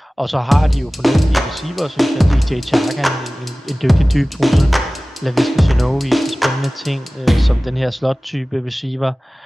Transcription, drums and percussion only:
0.51 kick, closed hi-hat
0.73 closed hi-hat
0.94 closed hi-hat
1.05 snare
1.15 kick, closed hi-hat
1.18 closed hi-hat
1.22 closed hi-hat
1.36 clap, closed hi-hat
1.57 closed hi-hat
1.78 closed hi-hat
1.99 snare, closed hi-hat
2.20 kick, closed hi-hat
2.31 clap
2.42 closed hi-hat
2.63 closed hi-hat
2.74 snare
2.84 closed hi-hat
2.87 closed hi-hat
2.91 closed hi-hat
3.05 clap, closed hi-hat
3.26 closed hi-hat
3.47 closed hi-hat
3.68 closed hi-hat
3.89 kick, closed hi-hat
4.11 closed hi-hat
4.32 closed hi-hat
4.43 snare
4.53 kick, closed hi-hat
4.57 closed hi-hat
4.60 closed hi-hat
4.74 clap, closed hi-hat
4.95 closed hi-hat
5.16 closed hi-hat
5.37 snare, closed hi-hat
5.59 kick, closed hi-hat
5.69 clap
5.80 closed hi-hat
6.01 closed hi-hat
6.12 snare
6.22 closed hi-hat
6.26 closed hi-hat
6.29 closed hi-hat
6.43 clap, closed hi-hat
6.64 closed hi-hat
6.85 closed hi-hat
7.06 closed hi-hat
7.28 kick, snare, open hi-hat

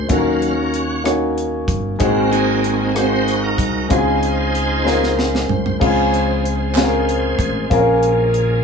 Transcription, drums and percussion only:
0.09 kick, closed hi-hat
0.42 closed hi-hat
0.74 closed hi-hat
1.05 cross-stick, closed hi-hat
1.38 closed hi-hat
1.68 kick, closed hi-hat
2.00 kick, closed hi-hat
2.33 closed hi-hat
2.64 closed hi-hat
2.96 cross-stick, closed hi-hat
3.28 closed hi-hat
3.58 kick, closed hi-hat
3.90 kick, closed hi-hat
4.23 closed hi-hat
4.55 closed hi-hat
4.87 snare
5.03 snare
5.19 snare
5.35 snare
5.49 floor tom
5.66 floor tom
5.81 kick, crash
6.14 closed hi-hat
6.45 closed hi-hat
6.75 snare, clap, closed hi-hat
7.09 closed hi-hat
7.39 kick, closed hi-hat
7.71 kick, closed hi-hat
8.03 closed hi-hat
8.34 closed hi-hat

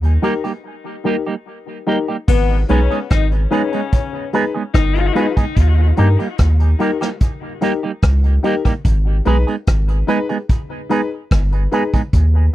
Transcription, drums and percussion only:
0.03 closed hi-hat
0.23 closed hi-hat
0.44 closed hi-hat
2.28 kick, crash
2.69 closed hi-hat
2.91 closed hi-hat
3.10 kick, cross-stick, closed hi-hat
3.32 closed hi-hat
3.52 closed hi-hat
3.73 closed hi-hat
3.92 kick, closed hi-hat
4.33 closed hi-hat
4.74 kick, cross-stick, closed hi-hat
4.96 closed hi-hat
5.16 closed hi-hat
5.37 kick, closed hi-hat
5.57 kick, closed hi-hat
5.97 closed hi-hat
6.19 closed hi-hat
6.38 kick, cross-stick, closed hi-hat
6.60 closed hi-hat
6.80 closed hi-hat
7.01 cross-stick, closed hi-hat
7.20 kick, closed hi-hat
7.61 closed hi-hat
8.02 kick, cross-stick, closed hi-hat
8.24 closed hi-hat
8.44 closed hi-hat
8.65 kick, closed hi-hat
8.85 kick, closed hi-hat
9.25 closed hi-hat
9.48 closed hi-hat
9.67 kick, cross-stick, closed hi-hat
9.88 closed hi-hat
10.08 closed hi-hat
10.29 closed hi-hat
10.49 kick, closed hi-hat
10.90 closed hi-hat
11.31 kick, cross-stick, closed hi-hat
11.52 closed hi-hat
11.72 closed hi-hat
11.94 kick, closed hi-hat
12.13 kick, closed hi-hat

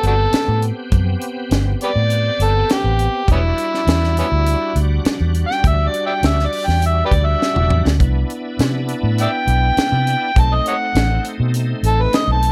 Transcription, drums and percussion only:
0.03 closed hi-hat
0.33 snare, closed hi-hat
0.62 closed hi-hat
0.92 kick, closed hi-hat
1.21 closed hi-hat
1.51 snare, closed hi-hat
1.81 closed hi-hat
2.10 closed hi-hat
2.40 closed hi-hat
2.69 snare, closed hi-hat
2.99 closed hi-hat
3.28 kick, closed hi-hat
3.58 closed hi-hat
3.74 snare
3.87 snare, closed hi-hat
4.04 snare
4.17 closed hi-hat
4.46 closed hi-hat
4.76 closed hi-hat
5.05 snare, closed hi-hat
5.34 closed hi-hat
5.51 snare
5.64 kick, closed hi-hat
5.94 closed hi-hat
6.23 snare, closed hi-hat
6.39 snare
6.52 open hi-hat
6.69 snare
6.82 closed hi-hat
7.11 kick, closed hi-hat
7.42 snare
7.56 mid tom
7.70 mid tom
7.87 snare
8.00 kick, closed hi-hat
8.30 closed hi-hat
8.59 snare, closed hi-hat
8.88 closed hi-hat
9.18 closed hi-hat
9.47 closed hi-hat
9.77 snare, closed hi-hat
10.07 closed hi-hat
10.36 kick, closed hi-hat
10.66 closed hi-hat
10.95 snare, closed hi-hat
11.24 closed hi-hat
11.54 closed hi-hat
11.83 closed hi-hat
12.13 snare, closed hi-hat
12.42 closed hi-hat

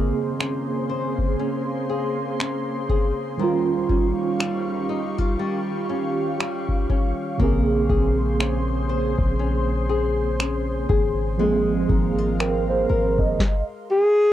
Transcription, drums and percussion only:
0.40 finger snap
1.18 kick
2.40 finger snap
2.89 kick
3.89 kick
4.40 finger snap
5.18 kick
6.40 finger snap
6.68 kick
6.89 kick
7.39 kick
7.89 kick
8.40 finger snap
9.18 kick
10.40 finger snap
10.89 kick
11.89 kick
12.40 finger snap
13.18 kick
13.39 kick, snare

